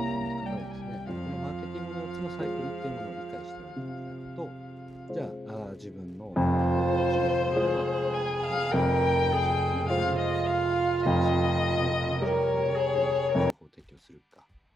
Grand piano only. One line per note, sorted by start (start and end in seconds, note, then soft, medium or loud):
0.00 1.06 C2 soft
0.00 1.06 G3 soft
0.00 1.06 E4 soft
0.00 1.07 C#5 soft
1.09 2.37 F2 soft
2.40 3.71 G#3 soft
2.40 3.71 F4 soft
2.40 3.72 C5 soft
3.76 5.87 C3 soft
5.08 6.33 G#3 soft
5.08 6.33 F4 soft
5.08 6.34 C5 soft
6.36 8.69 F1 medium
6.36 8.69 F2 medium
7.56 8.69 G#3 medium
7.56 8.69 F4 medium
7.56 8.70 C5 medium
8.74 11.01 F1 medium
8.74 11.01 F2 medium
9.89 11.01 G#3 medium
9.89 11.01 F4 medium
9.89 11.02 C5 medium
11.06 13.30 F1 medium
11.06 13.31 F2 medium
12.22 13.30 G3 medium
12.22 13.30 G4 medium
12.22 13.31 A#4 medium
13.35 13.50 F1 medium
13.35 13.50 F2 medium